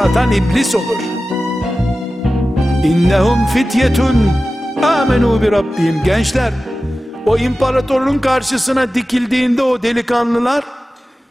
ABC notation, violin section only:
X:1
M:4/4
L:1/16
Q:"Swing 16ths" 1/4=95
K:Cphr
V:1 name="Violin section"
=b2 ^a6 b2 f4 z2 | g2 g2 a3 g6- g g2- | g2 z2 a2 g4 z4 _g2- | _g2 z2 a4 a6 z2 |]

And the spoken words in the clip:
atan iblis olur. İnnehum fityetun amenu bi rabbim. Gençler o imparatorun karşısına dikildiğinde o delikanlılar